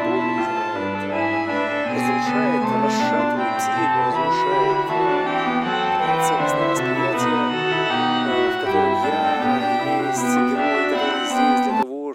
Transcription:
Already playing: F4 A5
0.00 B2 E4
0.37 A2 F4 G4
0.56 A4
0.75 G2 D4 B4
0.94 A4
1.12 G#2 E4 G#4 G#5
1.49 A2 D4 B4 E5
1.69 A4
1.87 B2 C4 G#4 G#5
2.26 D3 B3 A4
2.45 B4
2.63 C3 A3 C5 A5
2.82 A4
3.00 B2 D4 G4
3.19 F4
3.38 A2 C4 E4 G5
3.57 G4
3.75 C3 A4 A5
3.95 B4
4.13 E3 E4 B4 B5
4.33 F#4
4.51 D3 E4 G4
4.70 F#4
4.88 E3 E4 F#4 A5
5.08 D4
5.26 C4 G4 G5
5.45 B3
5.64 F#3 C4 A4 F#5
5.83 A5
6.01 E3 B4 G5
6.21 F#5
6.39 D3 D4 C5 E5
6.59 E4
6.76 C3 F#4 A4
6.96 E4
7.14 B2 D#4 B4 F#5
7.52 D#3 F#4 A4
7.72 E4
7.90 B2 D#4 G4
8.27 A2 E4 F#4
8.47 F#4
8.66 G2 E4 G4 G5
8.84 E4
9.03 A2 D4 A4
9.22 C4
9.41 B2 B3 G4
9.61 D4
9.79 C3 E4
9.99 F#4
10.17 B3 E4 G5
10.36 F#4
10.55 D4 G4 E5
10.74 F#4
10.94 C4 E4 F#5
11.12 D4
11.31 B3 C4 G5
11.50 B3
11.69 A3 C4 A5

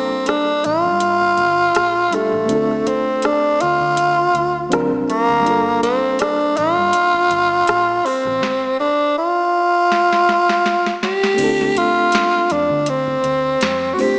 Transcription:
Already playing: G3 A#3 C4 D4 F4 A4
0.26 D4, cross-stick, closed hi-hat
0.64 A1 F4, closed hi-hat
0.84 G2, kick
1.00 closed hi-hat
1.21 kick
1.37 G1, kick, closed hi-hat
1.75 A#1, cross-stick, closed hi-hat
2.11 A#2 G3 A3 D4 F4, cross-stick, closed hi-hat
2.16 G4
2.33 A1, kick, cross-stick
2.45 A3 C4
2.49 D2 D4 F4, kick, closed hi-hat
2.55 A4
2.71 cross-stick
2.87 C4, kick, closed hi-hat
3.22 D4, cross-stick, closed hi-hat
3.60 D2 F4, closed hi-hat
3.80 D3, kick
3.97 kick, closed hi-hat
4.34 D2, kick, closed hi-hat
4.69 F3 C4 D4 F4, closed hi-hat
4.73 D2 F#3 A#4, cross-stick
4.92 C2, kick
5.09 A#3, cross-stick, closed hi-hat
5.29 D2, kick, cross-stick
5.40 G3 A#3
5.45 G1 D4 F4, kick, closed hi-hat
5.50 A4
5.69 cross-stick
5.83 C4, kick, closed hi-hat
6.19 D4, cross-stick, closed hi-hat
6.57 A1 F4, closed hi-hat
6.76 G2, kick
6.93 closed hi-hat
7.14 kick
7.30 G1, kick, closed hi-hat
7.67 A#1, cross-stick, closed hi-hat
8.06 C4, cross-stick, open hi-hat
8.25 A1, kick, cross-stick
8.42 kick, snare
8.80 D4
9.18 F4
9.92 snare
10.13 snare
10.29 snare
10.49 snare
10.66 snare
10.86 snare
11.03 G4, snare
11.24 snare
11.34 A3 C4, crash
11.38 D2 D4 E4, kick, closed hi-hat
11.44 A4
11.48 F4
11.61 snare
11.76 F4, kick, closed hi-hat
12.12 snare, closed hi-hat
12.50 F2 D4, closed hi-hat
12.69 D3, kick
12.86 C4, closed hi-hat
13.07 kick
13.23 D2, kick, closed hi-hat
13.61 F2, snare, closed hi-hat
13.94 A3 C4 F#4
13.99 D4 F4 G4 C5, snare, open hi-hat

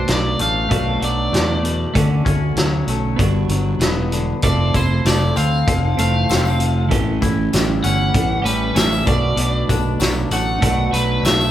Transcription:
Already playing: B2 A3 D4 F#4 C5
0.08 B1 F#3, snare, closed hi-hat
0.12 D5
0.39 A1 A3 F5, closed hi-hat
0.69 B1 B2 A3 D4 F#4, kick, closed hi-hat
1.00 B1 F#3 A3 D4 F#4, closed hi-hat
1.05 D5
1.32 E2 A3, snare, closed hi-hat
1.63 B2, closed hi-hat
1.94 D2 D3 A3 C#4 F#4, kick, closed hi-hat
2.25 D2 C#4, kick, closed hi-hat
2.56 D2 F#3, snare, closed hi-hat
2.87 B1 A3, closed hi-hat
3.16 G1 B3 D4 F#4, kick, closed hi-hat
3.21 G2
3.48 G1 F#3, closed hi-hat
3.79 E1 B3, snare, closed hi-hat
4.12 D3, closed hi-hat
4.42 F1 F3 A3 C4 D5, kick, closed hi-hat
4.74 F1 E4 C5, kick, closed hi-hat, tambourine
5.05 F1 A3 D5, snare, closed hi-hat, tambourine
5.36 D2 C4 F5, closed hi-hat, tambourine
5.52 tambourine
5.67 F1 F3, kick, closed hi-hat
5.97 F1 E3 A3 C4 F5, closed hi-hat, tambourine
6.29 F1 A3 C4, snare, closed hi-hat, tambourine
6.45 tambourine
6.59 F3, closed hi-hat
6.89 A1 A2 E3 A3 C#4 G4, kick, closed hi-hat
7.21 A1 E4, kick, closed hi-hat, tambourine
7.53 A1 G3, snare, closed hi-hat, tambourine
7.84 G1 C#4 F#5, closed hi-hat, tambourine
8.00 tambourine
8.14 A1 E3, kick, closed hi-hat
8.42 A1 E3 G3 A3 C#4 G4 B4, closed hi-hat, tambourine
8.74 A1 E3 A3 C#4 G4 E5, snare, closed hi-hat, tambourine
8.92 tambourine
9.05 B1 B2 A3 D4 F#4 D5, kick, closed hi-hat
9.37 B1 B2, closed hi-hat
9.69 B1 D4, kick, closed hi-hat, tambourine
10.00 B1 F#3, snare, closed hi-hat, tambourine
10.31 A1 A3 F#5, closed hi-hat, tambourine
10.48 tambourine
10.61 B1 B2 A3 D4 F#4, kick, closed hi-hat
10.91 B1 F#3 A3 D4 F#4 B4, closed hi-hat, tambourine
11.23 B1 A3 E5, snare, closed hi-hat, tambourine
11.41 tambourine

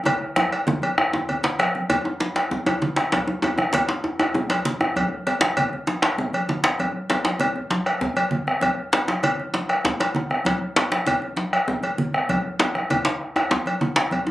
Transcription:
0.05 bombo low, cowbell, djembe slap, djembe tone, low conga, djembe bass
0.22 bombo rim
0.36 bombo rim, high conga, djembe tone
0.52 cowbell, djembe slap, high conga
0.67 bombo low, djembe slap, djembe tone, low conga, djembe bass
0.82 cowbell, high conga, djembe tone
0.98 bombo rim, djembe slap, djembe tone
1.13 bombo rim, djembe tone, low conga
1.29 bombo low, cowbell, low conga, djembe bass
1.43 bombo rim, djembe slap, low conga
1.59 bombo rim, cowbell, djembe slap, high conga
1.75 bombo rim, high conga, djembe tone
1.90 bombo low, cowbell, djembe tone, low conga, djembe bass
2.05 djembe tone
2.20 bombo rim, djembe slap, high conga
2.36 bombo rim, cowbell, djembe slap
2.51 djembe slap, high conga, djembe tone, djembe bass
2.66 cowbell, high conga, djembe tone
2.82 djembe tone, low conga
2.96 bombo rim, djembe slap, high conga, djembe tone
3.12 bombo low, cowbell, djembe slap, high conga, djembe bass
3.27 djembe tone
3.42 bombo rim, cowbell, djembe slap, djembe tone
3.58 bombo rim, djembe slap, djembe tone, high conga
3.73 bombo low, cowbell, djembe slap, low conga, djembe bass
3.89 djembe slap, djembe tone
4.04 bombo rim, djembe tone
4.19 bombo rim, cowbell, djembe tone
4.34 bombo low, djembe slap, high conga, djembe tone, djembe bass
4.50 cowbell, djembe slap, high conga
4.65 djembe slap, low conga
4.81 bombo rim, djembe tone, high conga
4.96 bombo low, cowbell, high conga, djembe bass
5.27 bombo rim, cowbell, djembe slap, djembe tone
5.41 bombo rim, djembe slap
5.42 djembe slap, high conga
5.57 bombo low, cowbell, low conga, djembe bass
5.73 djembe tone
5.87 bombo rim, djembe slap, high conga
6.02 bombo rim, cowbell, djembe slap
6.18 bombo low, djembe slap, high conga, djembe tone, djembe bass
6.33 cowbell, high conga
6.49 djembe slap, low conga
6.64 bombo rim, djembe slap, high conga, djembe tone
6.79 bombo low, cowbell, high conga, djembe bass
7.10 bombo rim, cowbell, djembe slap, djembe tone
7.25 bombo rim, djembe slap, high conga
7.40 bombo low, cowbell, low conga, djembe bass
7.56 djembe slap, djembe tone
7.70 djembe slap, high conga
7.86 bombo rim, cowbell, djembe slap, high conga
8.01 bombo rim, bombo low, djembe slap, djembe tone, djembe bass
8.16 cowbell, high conga
8.31 bombo rim, low conga
8.47 bombo rim, djembe tone
8.61 bombo rim, bombo low, cowbell, high conga, djembe bass
8.78 djembe slap
8.93 bombo rim, cowbell, djembe slap, djembe tone
9.08 bombo rim, djembe slap, high conga
9.23 bombo low, cowbell, djembe tone, low conga, djembe bass
9.40 djembe tone
9.54 bombo rim, djembe slap, high conga
9.69 bombo rim, cowbell
9.85 bombo low, djembe slap, djembe tone, high conga, djembe bass
10.00 cowbell, djembe slap, high conga
10.15 djembe tone, low conga
10.30 bombo rim, djembe tone
10.45 bombo low, cowbell, djembe slap, high conga, djembe bass
10.76 bombo rim, cowbell, djembe slap, djembe tone
10.91 bombo rim, djembe slap, high conga
11.06 bombo low, cowbell, djembe tone, low conga, djembe bass
11.22 djembe tone
11.37 bombo rim, djembe slap, high conga
11.53 bombo rim, cowbell
11.68 bombo low, djembe slap, high conga, djembe tone, djembe bass
11.83 cowbell, high conga
11.98 low conga
12.13 bombo rim, high conga, djembe tone
12.29 bombo low, cowbell, high conga, djembe bass
12.60 bombo rim, cowbell, djembe slap, djembe tone
12.75 bombo rim, djembe slap, high conga
12.90 bombo low, cowbell, djembe tone, low conga, djembe bass
13.05 djembe slap
13.21 bombo rim
13.36 bombo rim, cowbell, djembe tone
13.51 djembe slap, djembe tone, high conga, djembe bass
13.66 cowbell, high conga
13.81 djembe tone, low conga
13.96 bombo rim, djembe slap, high conga, djembe tone
14.11 bombo low, cowbell, high conga, djembe bass
14.27 djembe tone

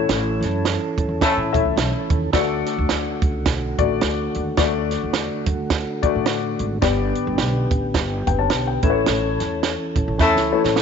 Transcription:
Already playing: E3 A3 C#4 E4 A4 C#5
0.09 A1, snare, closed hi-hat
0.41 F#2, snare, closed hi-hat
0.65 snare, closed hi-hat
0.98 E2, kick, closed hi-hat
1.09 E2
1.21 A3 C#4 E4 A4, kick, snare, closed hi-hat
1.37 A2
1.53 A1 A3 E4 E5, kick, closed hi-hat
1.65 C#2
1.76 B1, snare, closed hi-hat
2.10 D#2, kick, closed hi-hat
2.33 D2 D3 A3 F#4 D5, kick, snare, closed hi-hat
2.66 snare, closed hi-hat
2.78 D2
2.89 D2, snare, closed hi-hat
3.22 C#2, kick, closed hi-hat
3.46 B1, kick, snare, closed hi-hat
3.78 A1 A3 F#4 D5, kick, closed hi-hat
4.01 D2, snare, closed hi-hat
4.35 D#2, closed hi-hat
4.57 D2 A3 F#4 D5, kick, snare, closed hi-hat
4.91 snare, closed hi-hat
5.04 E2
5.13 snare, closed hi-hat
5.46 F#2, kick, closed hi-hat
5.60 D2
5.70 kick, snare, closed hi-hat
6.03 D2 A3 F#4 D5, kick, closed hi-hat
6.16 A2
6.26 snare, closed hi-hat
6.59 G#1, closed hi-hat
6.82 G1 B3 G4 D5, kick, snare, closed hi-hat
7.15 closed hi-hat
7.27 G1
7.38 B1, snare, closed hi-hat
7.71 A1, kick, closed hi-hat
7.94 G1, kick, snare, closed hi-hat
8.27 F#1 B4 G5, kick, closed hi-hat
8.39 C#5 A5
8.50 B1, snare, closed hi-hat
8.67 B4 G5
8.83 A1 E3 A3 C#4 E4 A4 B4, kick, closed hi-hat
8.90 C#5
9.06 A1, snare, closed hi-hat
9.40 E2, snare, closed hi-hat
9.63 snare, closed hi-hat
9.96 A1, kick, closed hi-hat
10.08 A1
10.19 E2 A3 C#4 E4 A4, kick, snare
10.36 C#2, snare
10.52 A3 E4 C#5
10.64 A1, snare
10.76 snare

